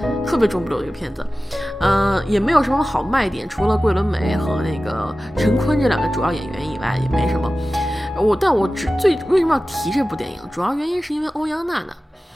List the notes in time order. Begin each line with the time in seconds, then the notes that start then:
0.00 A1 G#3 B3 D#5
0.06 C#4
0.10 D#4
1.53 C#5
1.81 E1 B4
2.42 C#4 D#4
2.70 G#5
3.31 muted upright bass stroke
3.58 D#2 F#5
4.19 F#3 A3 C#4
4.25 D#4
4.47 D#5
5.35 G#1 F#3 A3 C4 D#4 C5
5.98 A5
6.84 C2
7.11 C#2 E3 G#3 B3 D#4 G#5
7.73 G#5
8.58 G#3 C#4
8.86 E2 F#5
9.74 G#5
10.35 muted upright bass stroke